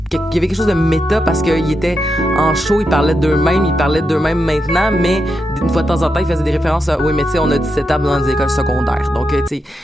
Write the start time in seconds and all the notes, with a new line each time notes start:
0.11 F#1 E4
0.59 F#4
0.80 C#2
1.26 F#3 C#4 E4 A4
1.49 A1 A4
1.97 C#5
2.17 F#3 C#4 E4 A4
2.63 G#1 A4
2.86 C#2 F#3 C#4 E4 A4
3.32 F#4
3.55 F#3 C#4 E4 A4
4.00 G2
4.23 A1 A4
4.69 C#5
4.92 F#3 C#4 E4 A4
5.28 G#4
5.39 A4
5.61 C#2 G#3 B3 C#4 E4
6.06 E4
6.97 G#1 F#4
7.43 G#3 B3 E4
7.88 C#2
8.12 B1 G#4
8.34 C#2